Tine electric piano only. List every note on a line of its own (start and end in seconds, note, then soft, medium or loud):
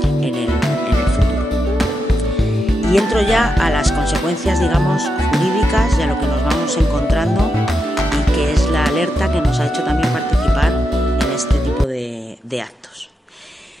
0.00 0.89 B3 medium
0.00 0.90 E4 medium
0.00 0.90 F#4 medium
0.00 0.90 D5 loud
0.91 2.36 B3 medium
0.91 2.36 D4 medium
0.91 2.36 A4 medium
0.91 2.37 C#5 medium
2.38 3.54 A3 medium
2.38 3.54 E4 medium
2.38 3.55 G4 medium
2.38 3.55 D5 medium
3.56 3.63 A3 soft
3.56 4.43 E4 medium
3.56 4.45 G4 medium
3.56 4.44 D5 medium
3.63 4.43 B3 medium
4.44 5.60 B3 medium
4.44 5.60 E4 medium
4.44 5.60 F#4 medium
4.44 5.61 D5 medium
5.62 7.06 B3 medium
5.62 7.07 D4 medium
5.62 7.07 A4 medium
5.62 7.07 C#5 medium
7.09 8.25 A3 medium
7.09 8.25 E4 medium
7.09 8.25 G4 medium
7.09 8.26 D5 medium
8.27 10.58 B3 medium
8.27 10.59 D4 medium
8.27 10.59 F#4 medium
8.27 10.59 A4 medium
8.27 10.59 D5 medium
10.62 11.84 B3 medium
10.62 11.84 D4 medium
10.62 11.84 F#4 medium
10.62 11.84 A4 medium
10.62 11.84 D5 medium